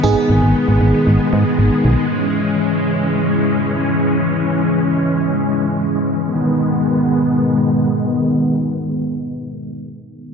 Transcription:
Already playing: D#3 G#3 B3
0.03 G#1 B3 D#4 G#4
0.29 G#1
0.42 G#1
0.68 G#1
0.81 G#1
1.07 G#1
1.33 G#2
1.59 G#1
1.84 B1
2.10 E3 C#4
6.24 D#3 G#3 B3

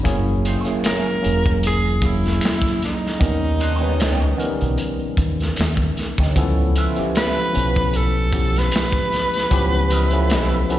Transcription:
0.03 F#1 F#3 A#3 C#4 E4 G#4, kick, closed hi-hat, shaker
0.26 shaker
0.45 A3 D#4 G4 C5, closed hi-hat
0.60 F#3 A#3 E4 G#4 C#5
0.65 A#3 C#4 E4 G#4, closed hi-hat, shaker
0.69 muted fingered electric bass stroke
0.84 A#3 E4 G#4 A#4 C#5, finger snap, snare, closed hi-hat, shaker
1.05 shaker
1.22 F#3 A#3 C#4 E4 G#4, closed hi-hat, shaker
1.26 E1
1.45 kick, shaker
1.63 G#4, closed hi-hat, shaker
1.83 shaker
2.01 F#3 A#3 C#4 E4 G#4, kick, closed hi-hat
2.22 closed hi-hat, shaker
2.27 snare
2.41 finger snap, closed hi-hat, shaker
2.45 snare
2.62 kick, snare, shaker
2.82 D#4, snare, closed hi-hat, shaker
3.02 shaker
3.07 snare
3.19 D#2 G3 B3 C#4 D#4 A#4, kick, closed hi-hat, shaker
3.43 shaker
3.60 A#3 D4 F#4 C5, closed hi-hat
3.75 B3 D#4 G4 C#5
3.80 G3 B3 C#4 D#4 B4, shaker
3.98 C#2 B3 D#4 G4 C#5, finger snap, snare, closed hi-hat, shaker
4.22 shaker
4.37 E3 B3 C#4 D#4 A#4, closed hi-hat, shaker
4.43 G3
4.61 B1, closed hi-hat, shaker
4.78 closed hi-hat, shaker
4.99 shaker
5.17 D#2, kick, closed hi-hat
5.39 snare, closed hi-hat, shaker
5.56 D#2, finger snap, closed hi-hat, shaker
5.61 snare
5.77 kick, shaker
5.97 snare, closed hi-hat, shaker
6.18 D2 B3 D#4 G4 C#5, kick, snare, shaker
6.36 C#2 F3 B3 C#4 E4 A4, kick, closed hi-hat, shaker
6.57 shaker
6.76 C#4 F4 B4 E5, closed hi-hat
6.95 F3 B3 C#4 E4 G4, muted fingered electric bass stroke, closed hi-hat, shaker
7.15 C#4 F4 B4 E5, finger snap, snare, closed hi-hat, shaker
7.36 shaker
7.53 B1 F3 B3 C#4 E4 B4, closed hi-hat, shaker
7.76 kick, shaker
7.93 A4, closed hi-hat, shaker
8.14 shaker
8.32 F3 B3 C#4 E4 G4, kick, closed hi-hat
8.53 closed hi-hat, shaker
8.57 B4, snare
8.71 finger snap, closed hi-hat, shaker
8.76 snare
8.92 kick, shaker
9.12 snare, closed hi-hat, shaker
9.33 snare, closed hi-hat, shaker
9.50 C#2 F3 B3 C#4 E4 G4, kick, closed hi-hat, shaker
9.73 shaker
9.90 C4 E4 A#4 D#5, closed hi-hat
10.07 C#4 F4 B4 E5, closed hi-hat
10.12 F3 B3 C#4 E4 A4, shaker
10.30 B1 C#4 F4 B4 E5, finger snap, snare, closed hi-hat, shaker
10.53 shaker
10.69 F3 B3 C#4 E4 A4, closed hi-hat, shaker

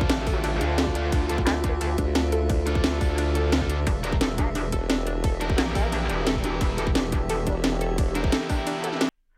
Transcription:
Already playing: D3 A3 D4 F4 A4 E5
0.01 kick
0.10 A1 D4, snare, closed hi-hat, ride
0.27 A4, kick, open hi-hat
0.44 D4, closed hi-hat, ride
0.61 D2 D4, closed hi-hat
0.78 A4, snare, closed hi-hat, ride
0.87 kick
0.95 D4, closed hi-hat
1.12 D2 D4, kick, closed hi-hat, ride
1.29 D4 F4 A4, closed hi-hat
1.38 kick
1.47 D4, snare, closed hi-hat, ride
1.64 D4, kick, closed hi-hat
1.81 A4, closed hi-hat, ride
1.98 D2 D4, kick, closed hi-hat
2.15 D4, snare, closed hi-hat, ride
2.32 A4, closed hi-hat
2.49 D4, kick, closed hi-hat, ride
2.66 D4 F4 A4, closed hi-hat
2.75 kick
2.84 D2 A4, snare, closed hi-hat, ride
3.01 D2 D4, kick, open hi-hat
3.18 D4, closed hi-hat, ride
3.35 A4, closed hi-hat
3.52 D4, snare, closed hi-hat, ride
3.61 D4 F4 A4, kick
3.70 D4, closed hi-hat
3.87 E1 E3 B3 D4 G4, kick, closed hi-hat, ride
4.03 D4 E4 G4 A#4, closed hi-hat
4.12 kick
4.21 A4, snare, closed hi-hat, ride
4.38 D4, kick, closed hi-hat
4.55 D4, closed hi-hat, ride
4.72 E1 A4, kick, closed hi-hat
4.90 D4, snare, closed hi-hat, ride
5.07 D4, closed hi-hat
5.24 A4, kick, closed hi-hat, ride
5.41 D4 E4 G4 A#4, closed hi-hat
5.50 kick
5.58 A#1 D4, snare, closed hi-hat, ride
5.75 A4, kick, open hi-hat
5.92 D4, closed hi-hat, ride
6.09 E1 D4, closed hi-hat
6.27 A4, snare, closed hi-hat, ride
6.35 kick
6.44 D4, closed hi-hat
6.61 E1 D4, kick, closed hi-hat, ride
6.78 E4 G4 A4 A#4, closed hi-hat
6.87 kick
6.95 D4, snare, closed hi-hat, ride
7.12 D4, kick, closed hi-hat
7.29 A4, closed hi-hat, ride
7.47 E1 D4, kick, closed hi-hat
7.64 D4, snare, closed hi-hat, ride
7.81 A4, closed hi-hat
7.98 D4, kick, closed hi-hat, ride
8.15 D4 E4 G4 A#4, closed hi-hat
8.24 kick
8.32 A4, snare, closed hi-hat, ride
8.49 D4, kick, open hi-hat
8.67 D4, closed hi-hat, ride
8.84 A4, closed hi-hat
8.92 snare
9.01 D4, snare, closed hi-hat, ride

